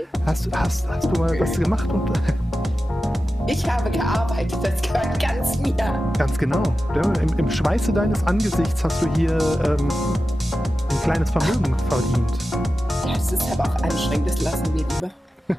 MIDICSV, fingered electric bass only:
0, 0, Header, 1, 3, 480
1, 0, Start_track
1, 0, Tempo, 500000
1, 143, Time_signature, 4, 2, 24, 8
1, 14400, End_track
2, 0, Start_track
2, 0, Title_t, "Fingered electric bass"
2, 0, Program_c, 0, 33
2, 142, Note_on_c, 0, 39, 88
2, 225, Note_off_c, 0, 39, 0
2, 381, Note_on_c, 0, 34, 74
2, 465, Note_off_c, 0, 34, 0
2, 509, Note_on_c, 0, 34, 86
2, 582, Note_off_c, 0, 34, 0
2, 621, Note_on_c, 0, 39, 79
2, 705, Note_off_c, 0, 39, 0
2, 861, Note_on_c, 0, 29, 88
2, 945, Note_off_c, 0, 29, 0
2, 990, Note_on_c, 0, 29, 93
2, 1062, Note_off_c, 0, 29, 0
2, 1102, Note_on_c, 0, 41, 89
2, 1263, Note_off_c, 0, 41, 0
2, 1342, Note_on_c, 0, 29, 81
2, 1426, Note_off_c, 0, 29, 0
2, 1471, Note_on_c, 0, 29, 82
2, 1543, Note_off_c, 0, 29, 0
2, 1582, Note_on_c, 0, 41, 90
2, 1821, Note_on_c, 0, 34, 83
2, 1835, Note_off_c, 0, 41, 0
2, 1905, Note_off_c, 0, 34, 0
2, 1949, Note_on_c, 0, 34, 76
2, 2022, Note_off_c, 0, 34, 0
2, 2300, Note_on_c, 0, 34, 77
2, 2384, Note_off_c, 0, 34, 0
2, 2430, Note_on_c, 0, 34, 89
2, 2502, Note_off_c, 0, 34, 0
2, 2542, Note_on_c, 0, 46, 74
2, 2626, Note_off_c, 0, 46, 0
2, 2780, Note_on_c, 0, 30, 88
2, 2865, Note_off_c, 0, 30, 0
2, 2910, Note_on_c, 0, 30, 93
2, 2982, Note_off_c, 0, 30, 0
2, 3022, Note_on_c, 0, 42, 92
2, 3148, Note_off_c, 0, 42, 0
2, 3262, Note_on_c, 0, 30, 89
2, 3346, Note_off_c, 0, 30, 0
2, 3390, Note_on_c, 0, 30, 87
2, 3462, Note_off_c, 0, 30, 0
2, 3502, Note_on_c, 0, 42, 89
2, 3741, Note_on_c, 0, 30, 84
2, 3756, Note_off_c, 0, 42, 0
2, 3825, Note_off_c, 0, 30, 0
2, 3868, Note_on_c, 0, 30, 74
2, 3941, Note_off_c, 0, 30, 0
2, 3982, Note_on_c, 0, 39, 92
2, 4066, Note_off_c, 0, 39, 0
2, 4219, Note_on_c, 0, 34, 76
2, 4304, Note_off_c, 0, 34, 0
2, 4347, Note_on_c, 0, 34, 87
2, 4421, Note_off_c, 0, 34, 0
2, 4461, Note_on_c, 0, 39, 82
2, 4545, Note_off_c, 0, 39, 0
2, 4697, Note_on_c, 0, 29, 89
2, 4783, Note_off_c, 0, 29, 0
2, 4829, Note_on_c, 0, 29, 92
2, 4902, Note_off_c, 0, 29, 0
2, 4942, Note_on_c, 0, 41, 91
2, 5103, Note_off_c, 0, 41, 0
2, 5181, Note_on_c, 0, 29, 86
2, 5265, Note_off_c, 0, 29, 0
2, 5310, Note_on_c, 0, 29, 88
2, 5383, Note_off_c, 0, 29, 0
2, 5421, Note_on_c, 0, 41, 83
2, 5661, Note_on_c, 0, 34, 83
2, 5675, Note_off_c, 0, 41, 0
2, 5745, Note_off_c, 0, 34, 0
2, 5791, Note_on_c, 0, 34, 77
2, 5863, Note_off_c, 0, 34, 0
2, 5901, Note_on_c, 0, 46, 87
2, 5985, Note_off_c, 0, 46, 0
2, 6146, Note_on_c, 0, 34, 73
2, 6228, Note_off_c, 0, 34, 0
2, 6275, Note_on_c, 0, 34, 89
2, 6345, Note_off_c, 0, 34, 0
2, 6383, Note_on_c, 0, 46, 78
2, 6466, Note_off_c, 0, 46, 0
2, 6626, Note_on_c, 0, 30, 88
2, 6707, Note_off_c, 0, 30, 0
2, 6754, Note_on_c, 0, 30, 96
2, 6824, Note_off_c, 0, 30, 0
2, 7106, Note_on_c, 0, 30, 80
2, 7187, Note_off_c, 0, 30, 0
2, 7233, Note_on_c, 0, 30, 78
2, 7304, Note_off_c, 0, 30, 0
2, 7582, Note_on_c, 0, 30, 86
2, 7666, Note_off_c, 0, 30, 0
2, 7714, Note_on_c, 0, 30, 87
2, 7784, Note_off_c, 0, 30, 0
2, 7822, Note_on_c, 0, 39, 91
2, 7906, Note_off_c, 0, 39, 0
2, 8065, Note_on_c, 0, 34, 75
2, 8147, Note_off_c, 0, 34, 0
2, 8193, Note_on_c, 0, 34, 91
2, 8264, Note_off_c, 0, 34, 0
2, 8545, Note_on_c, 0, 29, 89
2, 8627, Note_off_c, 0, 29, 0
2, 8672, Note_on_c, 0, 29, 92
2, 8743, Note_off_c, 0, 29, 0
2, 8784, Note_on_c, 0, 41, 92
2, 8944, Note_off_c, 0, 41, 0
2, 9022, Note_on_c, 0, 29, 83
2, 9105, Note_off_c, 0, 29, 0
2, 9152, Note_on_c, 0, 29, 88
2, 9223, Note_off_c, 0, 29, 0
2, 9263, Note_on_c, 0, 41, 87
2, 9504, Note_on_c, 0, 34, 82
2, 9518, Note_off_c, 0, 41, 0
2, 9587, Note_off_c, 0, 34, 0
2, 9635, Note_on_c, 0, 34, 76
2, 9705, Note_off_c, 0, 34, 0
2, 9743, Note_on_c, 0, 46, 90
2, 9826, Note_off_c, 0, 46, 0
2, 9981, Note_on_c, 0, 34, 77
2, 10065, Note_off_c, 0, 34, 0
2, 10113, Note_on_c, 0, 34, 90
2, 10184, Note_off_c, 0, 34, 0
2, 10223, Note_on_c, 0, 46, 78
2, 10306, Note_off_c, 0, 46, 0
2, 10464, Note_on_c, 0, 30, 90
2, 10546, Note_off_c, 0, 30, 0
2, 10592, Note_on_c, 0, 30, 93
2, 10663, Note_off_c, 0, 30, 0
2, 10702, Note_on_c, 0, 42, 96
2, 10827, Note_off_c, 0, 42, 0
2, 10947, Note_on_c, 0, 30, 83
2, 11028, Note_off_c, 0, 30, 0
2, 11073, Note_on_c, 0, 30, 89
2, 11144, Note_off_c, 0, 30, 0
2, 11425, Note_on_c, 0, 30, 83
2, 11507, Note_off_c, 0, 30, 0
2, 11553, Note_on_c, 0, 30, 77
2, 11624, Note_off_c, 0, 30, 0
2, 11663, Note_on_c, 0, 39, 93
2, 11746, Note_off_c, 0, 39, 0
2, 11908, Note_on_c, 0, 34, 74
2, 11988, Note_off_c, 0, 34, 0
2, 12034, Note_on_c, 0, 34, 90
2, 12105, Note_off_c, 0, 34, 0
2, 12383, Note_on_c, 0, 29, 91
2, 12466, Note_off_c, 0, 29, 0
2, 12512, Note_on_c, 0, 29, 96
2, 12583, Note_off_c, 0, 29, 0
2, 12622, Note_on_c, 0, 41, 96
2, 12783, Note_off_c, 0, 41, 0
2, 12864, Note_on_c, 0, 29, 87
2, 12946, Note_off_c, 0, 29, 0
2, 12992, Note_on_c, 0, 29, 85
2, 13063, Note_off_c, 0, 29, 0
2, 13102, Note_on_c, 0, 41, 93
2, 13343, Note_on_c, 0, 34, 82
2, 13358, Note_off_c, 0, 41, 0
2, 13426, Note_off_c, 0, 34, 0
2, 13473, Note_on_c, 0, 34, 76
2, 13544, Note_off_c, 0, 34, 0
2, 13581, Note_on_c, 0, 46, 94
2, 13665, Note_off_c, 0, 46, 0
2, 13821, Note_on_c, 0, 34, 77
2, 13905, Note_off_c, 0, 34, 0
2, 13949, Note_on_c, 0, 34, 90
2, 14022, Note_off_c, 0, 34, 0
2, 14062, Note_on_c, 0, 46, 81
2, 14146, Note_off_c, 0, 46, 0
2, 14302, Note_on_c, 0, 30, 85
2, 14386, Note_off_c, 0, 30, 0
2, 14400, End_track
3, 0, Start_track
3, 0, Title_t, "Muted fingered electric bass strokes"
3, 3154, Note_on_c, 9, 29, 41
3, 3250, Note_off_c, 9, 29, 0
3, 6995, Note_on_c, 9, 29, 41
3, 7091, Note_off_c, 9, 29, 0
3, 10833, Note_on_c, 9, 29, 42
3, 10929, Note_off_c, 9, 29, 0
3, 14400, End_track
0, 0, End_of_file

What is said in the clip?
hast, hast, hast du mal was gemacht und Ich habe gearbeitet, das gehört ganz mir. ganz genau. Im, Im Schweiße deines Angesichts hast du hier ähm, ein kleines Vermögen verdient. Ja, es ist aber auch anstrengend, das lassen wir lieber.